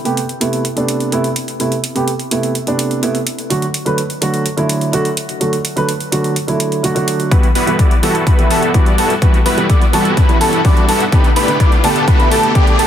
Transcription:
0.05 C3 A3 B3 G4, closed hi-hat
0.17 closed hi-hat
0.29 closed hi-hat
0.40 C3 A3 B3 E4, closed hi-hat
0.53 closed hi-hat
0.65 closed hi-hat
0.76 C3 A3 B3 D4, closed hi-hat
0.88 closed hi-hat
1.00 closed hi-hat
1.12 C3 A3 B3 E4, closed hi-hat
1.24 closed hi-hat
1.36 closed hi-hat
1.48 closed hi-hat
1.60 C3 A3 B3 E4, closed hi-hat
1.72 closed hi-hat
1.84 closed hi-hat
1.95 C3 A3 B3 G4, closed hi-hat
2.08 closed hi-hat
2.19 closed hi-hat
2.31 C3 A3 B3 E4, closed hi-hat
2.43 closed hi-hat
2.55 closed hi-hat
2.67 C3 A3 B3 D4, closed hi-hat
2.79 closed hi-hat
2.91 closed hi-hat
3.02 C3 A3 B3 E4, closed hi-hat
3.15 closed hi-hat
3.27 closed hi-hat
3.39 closed hi-hat
3.50 D3 F#3 A3 F#4, closed hi-hat
3.62 closed hi-hat
3.74 closed hi-hat
3.86 D3 F#3 A3 B4, closed hi-hat
3.98 closed hi-hat
4.10 closed hi-hat
4.21 D3 F#3 A3 F#4, closed hi-hat
4.34 closed hi-hat
4.46 closed hi-hat
4.57 D3 F#3 A3 E4, closed hi-hat
4.69 closed hi-hat
4.81 closed hi-hat
4.93 D3 F#3 A3 F#4, closed hi-hat
5.05 closed hi-hat
5.17 closed hi-hat
5.29 closed hi-hat
5.40 D3 F#3 A3 F#4, closed hi-hat
5.53 closed hi-hat
5.65 closed hi-hat
5.76 D3 F#3 A3 B4, closed hi-hat
5.89 closed hi-hat
6.00 closed hi-hat
6.12 D3 F#3 A3 F#4, closed hi-hat
6.24 closed hi-hat
6.36 closed hi-hat
6.48 D3 F#3 A3 E4, closed hi-hat
6.60 closed hi-hat
6.72 closed hi-hat
6.83 D3 F#3 A3 F#4, closed hi-hat
6.95 D3 F#3 A3 F#4, closed hi-hat
7.08 closed hi-hat
7.20 closed hi-hat
7.31 E3 G3 B3 E4 F#4 B4 B5, kick, closed hi-hat, riser
7.43 closed hi-hat
7.55 G3 B3 E4 F#4 B4 B5, open hi-hat
7.67 E3 G3 B3 A4, closed hi-hat
7.79 G3 B3 E4 F#4 D5 D6, kick, closed hi-hat
7.91 closed hi-hat
8.02 E3 G3 B3 E4 F#4 A4 A5, open hi-hat
8.15 closed hi-hat
8.27 G3 B3 E4 B5, kick, closed hi-hat
8.38 E3 G3 B3 E4, closed hi-hat
8.50 G3 B3 E4 F#4 A4 A5, open hi-hat
8.63 closed hi-hat
8.74 E3 G3 B3 E4 F#4 D6, kick, closed hi-hat
8.86 closed hi-hat
8.98 G3 B3 E4 F#4 A4 A5, open hi-hat
9.10 closed hi-hat
9.21 E3 G3 B3 E4 F#4 B4 B5, kick, closed hi-hat
9.34 closed hi-hat
9.46 G3 B3 E4 F#4 B4 B5, open hi-hat
9.57 E3 G3 B3 A4, closed hi-hat
9.69 G3 F#4 D5 D6, kick, closed hi-hat
9.81 closed hi-hat
9.93 E3 G3 B3 E4 F#4 A4 A5, open hi-hat
10.05 closed hi-hat
10.17 G3 B3 E4 F#4 B4 B5, kick, closed hi-hat
10.29 E3 G3 B3 E4, closed hi-hat
10.41 G3 B3 E4 F#4 A4 A5, open hi-hat
10.53 closed hi-hat
10.64 E3 G3 B3 F#4 D5 D6, kick, open hi-hat
10.77 closed hi-hat
10.88 G3 B3 E4 F#4 A4 A5, open hi-hat
11.00 closed hi-hat
11.12 D3 A3 B3 D4 G4 B4 B5, kick, closed hi-hat
11.24 closed hi-hat
11.36 A3 B3 D4 G4 B4 B5, open hi-hat
11.48 D3 A3 B3 B4, closed hi-hat
11.60 B3 G4 D6, kick, closed hi-hat
11.72 closed hi-hat
11.83 D3 A3 B3 D4 G4 A4 A5, open hi-hat
11.96 closed hi-hat
12.08 A3 B3 D4 G4 B4 B5, kick, closed hi-hat
12.19 D3 A3 B3 E4, closed hi-hat
12.31 A3 B3 D4 G4 A4 A5, open hi-hat
12.43 closed hi-hat
12.55 D3 A3 B3 D4 G4 D5 D6, kick, closed hi-hat
12.67 closed hi-hat
12.79 A3 B3 D4 G4 A4 A5, open hi-hat

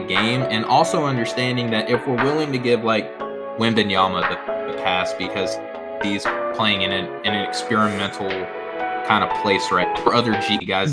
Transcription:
Already playing: A2 D3 A3 D4 F#4 C#5
0.15 A1, clap, closed hi-hat
0.40 A1 A3 D4 F#4 E5
0.66 closed hi-hat
1.16 C#2 B3, closed hi-hat
1.68 closed hi-hat
1.93 A1, cross-stick
2.19 clap, closed hi-hat
2.44 A1
2.69 E1, closed hi-hat
3.19 A1 A2 A3 C#4 G#4 C#5, kick, closed hi-hat
3.71 closed hi-hat
3.96 E2 A2 A3 G#4 C#5, kick, cross-stick
4.22 E2, clap, closed hi-hat
4.47 E2 A2 A3 G#4 E5
4.72 B4, closed hi-hat
5.03 E5
5.23 A2, closed hi-hat
5.74 E2, closed hi-hat
6.01 cross-stick
6.25 C#2 C#3 B3 D4 F4 D5, clap, closed hi-hat
6.50 D2
6.76 C#3, closed hi-hat
7.26 F#1 E3 F#3 A3 E4 F#4 G#4 A4 B4 C#5 F#5, kick, closed hi-hat, downlifter
7.77 E5
8.03 kick
8.29 snare, closed hi-hat
8.79 F#5, closed hi-hat
9.30 A5 B5, closed hi-hat
9.81 E1 F#3 E4 G#4 A4 B4 G#5
10.32 F#1 F#3 E4 G4 A#4 G5, snare, closed hi-hat

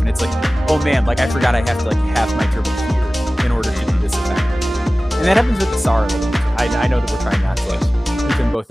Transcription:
Already playing: G3 A#3 D#4 A#4 D#5
0.07 D#2 G4 G5
0.19 D#2 C4 A#4 A#5, open hi-hat, shaker
0.32 D#2 D#5 D#6, shaker
0.44 G5 G6, kick, clap, shaker
0.56 D#2 D#4 D#5
0.68 D#2 G4 G5, open hi-hat, shaker
0.81 D#2 A#4 A#5, shaker
0.93 D#5 D#6, kick, shaker
1.05 D#2 G5 G6
1.18 D#2 A#3 D#4 D#5, open hi-hat, shaker
1.30 D#2 G4 G5, shaker
1.42 kick, clap, shaker
1.55 D#2
1.67 F2 A#4 A#5, open hi-hat, shaker
1.79 D#2 D#5 D#6, shaker
1.91 C4 D#4 C5, kick, shaker
2.04 C2 D#4 D#5
2.16 C2 G4 G5, open hi-hat, ride, shaker
2.28 C2 C5 C6, shaker
2.40 D#5 D#6, kick, clap, shaker
2.53 C2 C4 C5
2.65 C2 D#4 D#5, open hi-hat, ride, shaker
2.77 C2 G4 G5, shaker
2.90 C5 C6, kick, shaker
3.02 C2 D#5 D#6
3.14 C2 C4 C5, open hi-hat, ride, shaker
3.27 C2 D#4 D#5, shaker
3.39 kick, clap, shaker
3.51 G1
3.63 C2 G4 G5, open hi-hat, ride, shaker
3.76 C2 C5 C6, shaker
3.88 A#3 C4 C5, kick, shaker
4.00 C2 D#4 D#5
4.13 C2 F4 G4 G5, open hi-hat, ride, shaker
4.25 C2 C5 C6, shaker
4.37 D#5 D#6, kick, clap, shaker
4.50 C2 C4 C5
4.62 C2 D#4 D#5, open hi-hat, ride, shaker
4.74 C2 G4 G5, shaker
4.86 C5 C6, kick, shaker
4.99 C2 D#5 D#6
5.11 C2 C4 A4 C5, open hi-hat, ride, shaker
5.23 C2 D#4 D#5, shaker
5.36 kick, clap, shaker
5.48 G1
5.60 C2 G4 G5, open hi-hat, ride, shaker
5.73 C2 C5 C6, shaker
5.85 F3 A#3 D4 A#4 D5, kick, shaker
5.97 A#1 F4 F5
6.09 A#1 A#4 A#5, open hi-hat, ride, shaker
6.22 A#1 D5 D6, shaker
6.34 F5 F6, kick, clap, shaker
6.46 A#1 D4 D5
6.59 A#1 D4 F4 F5, open hi-hat, ride, shaker
6.71 A#1 A#4 A#5, shaker
6.83 D5 D6, kick, shaker
6.96 A#1 F5 F6
7.08 A#1 D4 D5, open hi-hat, ride, shaker
7.20 A#1 F4 F5, shaker
7.32 kick, clap, shaker
7.45 A#2
7.57 A#1 A#4 A#5, open hi-hat, ride, shaker
7.69 A#1 D5 D6, shaker
7.82 D4 D5, kick, shaker
7.94 A#1 F4 F5
8.06 A#1 D4 A#4 A#5, open hi-hat, ride, shaker
8.19 A#1 D5 D6, shaker
8.31 F5 F6, kick, clap, shaker
8.43 A#1 D4 D5

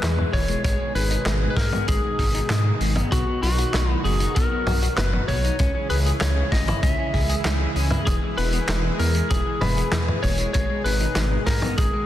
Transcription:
Already playing: B2 E3 G#3 E4 G#4 B4
0.03 E2 E3, snare, clap, closed hi-hat
0.18 E3, mid tom
0.33 E1 E3 C#5, kick, open hi-hat
0.48 G#3, closed hi-hat
0.64 G#1 D#3 G#3 D#4 C#5, kick, closed hi-hat
0.80 G#3
0.95 G#1 D#4 B4, open hi-hat
1.11 D#4, closed hi-hat
1.26 G#1 G#3, snare, clap, closed hi-hat
1.42 G#3
1.50 B4
1.56 G#2 G#3 A#4, kick, snare, open hi-hat
1.73 B3, closed hi-hat, mid tom
1.88 G#1 G#3 G#4, kick, closed hi-hat
2.04 G#3
2.19 G#1 D#4, kick, open hi-hat
2.34 D#4, closed hi-hat
2.50 G#2 G#3, snare, clap, closed hi-hat
2.65 G#3
2.81 G#1 G#3, open hi-hat
2.96 B3, closed hi-hat, mid tom
3.12 B1 F#3 B3 F#4, kick, closed hi-hat
3.27 B3
3.43 B1 F#4, open hi-hat
3.58 F#4, closed hi-hat
3.74 B1 B3, snare, clap, closed hi-hat
3.89 B3 E4
4.04 F#1 B3 G#4, open hi-hat
4.20 D#4, closed hi-hat
4.35 B1 B3 A#4, kick, closed hi-hat
4.51 B3
4.67 B1 F#4, open hi-hat, mid tom
4.82 F#4, closed hi-hat
4.97 F#1 B3 B4, snare, clap, closed hi-hat
5.13 B3, mid tom
5.28 B1 B3 C#5, kick, open hi-hat
5.44 D#4, closed hi-hat
5.59 C#2 C#3 E3 G#3 C#4 E4 G#4, kick, closed hi-hat
5.75 C#4
5.90 C#2 G#4 B4, open hi-hat
6.06 G#4, closed hi-hat
6.21 C#2 C#4 C#5, snare, clap, closed hi-hat
6.36 C#4
6.52 G#1 C#4 D#5, kick, snare, open hi-hat
6.67 E4, closed hi-hat, mid tom
6.83 C#2 C#4 E5, kick, closed hi-hat
6.98 C#4
7.14 C#2 G#4, kick, open hi-hat
7.29 G#4, closed hi-hat
7.44 C#2 C#4, snare, clap, closed hi-hat
7.60 C#4
7.76 C#2 C#4, open hi-hat
7.91 E4, closed hi-hat, mid tom
8.07 E1 B2 E3 G#4, kick, closed hi-hat
8.22 E3
8.38 E1 B3 B4, open hi-hat
8.53 B3, closed hi-hat
8.69 E1 E3, snare, clap, closed hi-hat
8.84 E3
8.99 E2 E3 A#4, open hi-hat
9.15 G#3, closed hi-hat
9.30 E1 E3 G#4, kick, closed hi-hat
9.46 E3
9.61 E1 B3 B4, open hi-hat, mid tom
9.77 B3, closed hi-hat
9.92 E2 E3, snare, clap, closed hi-hat
10.08 E3, mid tom
10.23 E1 E3 C#5, kick, open hi-hat
10.38 G#3, closed hi-hat
10.53 G#1 D#3 G#3 D#4 C#5, kick, closed hi-hat
10.70 G#3
10.84 G#1 D#4 B4, open hi-hat
11.00 D#4, closed hi-hat
11.15 G#1 G#3, snare, clap, closed hi-hat
11.32 G#3
11.46 G#2 G#3 A#4, kick, snare, open hi-hat
11.62 B3, closed hi-hat, mid tom
11.78 G#1 G#3 G#4, kick, closed hi-hat
11.93 G#3

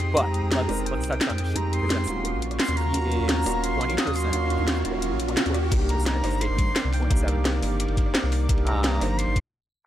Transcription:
Already playing: F2 G#3 C4 D#4 G4 C6 D#6
0.16 F2 G#3 C4 D#4 G4 A#5, kick, closed hi-hat, riser
0.34 closed hi-hat
0.43 F2
0.52 A#5, snare, closed hi-hat
0.68 F1 G#3 C4 D#4 A#4, cross-stick, closed hi-hat
0.86 G5, closed hi-hat
0.95 C2
1.04 kick, closed hi-hat
1.12 closed hi-hat
1.21 snare, closed hi-hat
1.30 F2, kick, cross-stick, closed hi-hat
1.38 closed hi-hat
1.55 F2 G#3 C4 D#4 G4 A#5, kick, closed hi-hat
1.73 C6, closed hi-hat
1.82 F2
1.90 snare, closed hi-hat
2.06 D#1 A#3 C#4 F4 F#4, kick, closed hi-hat
2.25 F#3 C#5 F5, closed hi-hat
2.34 A#1
2.42 kick, closed hi-hat
2.51 cross-stick, closed hi-hat
2.59 C6, snare, closed hi-hat
2.68 D#2, cross-stick, closed hi-hat
2.77 A#5, closed hi-hat
2.93 D#2 A#3 C#4 F4 F#4, kick, closed hi-hat
3.12 closed hi-hat
3.20 D#2
3.29 A#5, snare, closed hi-hat
3.45 D#1 A#3 C#4 F4 F#4, cross-stick, closed hi-hat
3.63 C6, closed hi-hat
3.72 A#1
3.81 kick, closed hi-hat
3.90 closed hi-hat
3.98 D#6, snare, closed hi-hat
4.07 D#2, kick, cross-stick, closed hi-hat
4.15 C6, closed hi-hat
4.32 D#2 A#3 C#4 F4 F#4, kick, closed hi-hat
4.50 closed hi-hat
4.59 D#2
4.68 snare, closed hi-hat
4.84 D#1 A#3 C#4 F4 F#4, kick, closed hi-hat
5.02 closed hi-hat
5.11 A#1
5.20 kick, closed hi-hat
5.28 cross-stick, closed hi-hat
5.37 snare, closed hi-hat
5.46 D#2, cross-stick, closed hi-hat
5.54 cross-stick, closed hi-hat
5.71 C2 D#3 A#3 D4 D#4 G4 D5, kick, closed hi-hat, crash, ride
5.81 ride
5.89 A#5, closed hi-hat, ride
5.98 C2
6.06 A#5, snare, closed hi-hat, ride
6.15 snare
6.23 G1 A#3 D4 D#4 C5, cross-stick, snare, open hi-hat, ride
6.41 C6, closed hi-hat, ride
6.50 G1
6.58 kick, closed hi-hat, ride
6.76 snare, closed hi-hat, ride
6.84 C2, cross-stick
6.92 G5, open hi-hat, ride
7.02 ride
7.10 C2 A#3 D4 D#4 G4, kick, closed hi-hat, ride
7.28 closed hi-hat, ride
7.37 C2
7.45 snare, closed hi-hat, ride
7.61 G1 A#3 D4 D#4 G4, open hi-hat, ride
7.80 closed hi-hat, ride
7.88 G1, ride
7.97 kick, closed hi-hat, ride
8.06 cross-stick
8.14 snare, closed hi-hat, ride
8.23 C2, cross-stick, snare
8.32 open hi-hat, ride
8.48 C2 A#3 D4 D#4 G4, kick, closed hi-hat, ride
8.57 ride
8.66 A#5, closed hi-hat, ride
8.75 C2
8.83 A#5, snare, closed hi-hat, ride
8.92 snare
9.00 G1 A#3 D4 D#4 C5, cross-stick, snare, open hi-hat, ride
9.18 C6, closed hi-hat, ride
9.27 G1
9.36 kick, closed hi-hat, ride

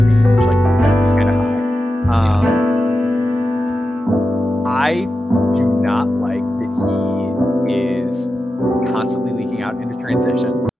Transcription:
Already playing: G3 B3 C#4 F#4
0.00 A1
0.24 G4 B4
0.37 F#1 F#4 A4
0.65 E4 G4
0.78 G1 A3 A#3 D4
0.84 B3 E4
2.04 F#1
2.42 A3 B3 D4
2.47 E4
4.07 G2 A3 B3
4.11 D4 E4
5.30 G2 A3 B3
5.34 D4 E4
6.78 G2 A3 B3
6.82 D4 E4
7.36 C3 G3 B3
7.40 D4 E4
8.58 C3 G3 B3
8.63 D4 F#4
8.71 G4
10.08 C3 G3 B3
10.13 D4 F#4
10.65 A2 G3

